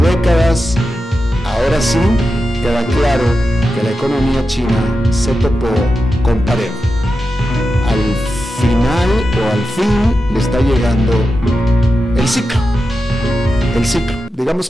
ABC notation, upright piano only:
X:1
M:4/4
L:1/8
Q:"Swing 16ths" 1/4=84
K:Bbphr
V:1 name="Upright piano"
[B,,A,DB]4- [B,,A,DB] [B,,A,DB]3 | [B,,A,DB]4- [B,,A,DB] [B,,A,DB]3 | [=B,,^F,^D^F]4- [B,,F,DF] [B,,F,D=B]3 | [=B,,^F,^D=B]4- [B,,F,DB] [B,,F,DB]3 |
[B,,A,DB]4- [B,,A,DB] [B,,A,DB]3 |]